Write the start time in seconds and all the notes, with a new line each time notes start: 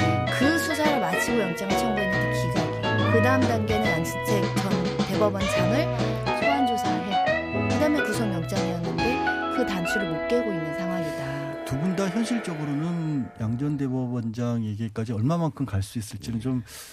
Already playing: B3 D#4 E4
0.00 B2 E3 B3 D#4 G#4 B4 D#5 F#5
0.27 C#5 E5, snare
0.41 F#2 C#3 E3 A#3 C#4 F#4 C#5, brush sweep, kick, snare
0.70 A#4 E5
0.84 E2 C#3 E3 A#3 C#4 F#4 C#5 F#5, kick, snare, hi-hat pedal
1.11 A#3 C#4 E4 F#4 A#4 E5
1.27 D#2 C#3 E3 A#3 C#4 F#4, brush sweep, kick, snare
1.70 C#2 C#3 E3 A#3 C#4 E4 F#4 A#4 C#5 F#5, kick, snare, hi-hat pedal
1.97 B4 D#5
2.12 B1 B2 F#3 A3 D#4 F#4, brush sweep, kick, snare
2.55 A1 B2 F#3 A3 D#4 F#4, kick, snare, hi-hat pedal
2.83 A3 B3 D#4 F#4 A4 C#5, snare
2.98 G#1 B2 F#3 A3 D#4 F#4 B4 D#5, brush sweep, kick, snare
3.41 F#1 B2 F#3 A3 D#4 F#4, kick, snare, hi-hat pedal
3.51 A4 C#5
3.69 C#5 F#5, kick, snare
3.84 E1 E3 B3 C#4 G#4 B4 E5, brush sweep, kick, snare
4.27 B1 E3 B3 C#4 G#4, hi-hat pedal
4.42 snare
4.56 snare
4.69 C#2 E3 G#3 B3 C#4 E4 G#4, snare
4.85 snare
4.99 snare
5.13 G#1 E3 B3 C#4 G#4, snare, hi-hat pedal
5.40 B3 D#5, kick, crash
5.55 B1 B2 F#3 A3 B3 D#4 F#4 A4, brush sweep, kick, snare
5.98 B2 F#3 A3 D#4 F#4, kick, snare, hi-hat pedal
6.04 C#5
6.25 A3 B3 D#4 F#4 A4 G#5, snare
6.41 F#1 B2 F#3 A3 B3 D#4 F#4 F#5, brush sweep, kick, snare
6.84 B2 F#3 A3 D#4 F#4, kick, snare, hi-hat pedal
7.11 C#4 F#5, snare
7.26 E2 E3 B3 C#4 G#4 E5, brush sweep, kick, snare
7.53 G#3 B3 C#4 E4 G#4
7.70 E3 B3 C#4 G#4, kick, snare, hi-hat pedal
7.97 G#3 B3 C#4 E4 B4
8.12 B1 E3 B3 C#4 G#4 C#5, brush sweep, kick, snare
8.42 E5
8.55 E3 B3 C#4 G#4, kick, snare, hi-hat pedal
8.83 E2, snare
8.92 E3
8.98 E2 E3 B3 C#4 E4 G#4 G#5, kick, crash
9.04 F#4
9.11 G#4
9.26 F#5, cymbal swell
9.42 E5
9.56 F#5
9.70 E5
9.85 F#5
10.00 E5
10.13 E5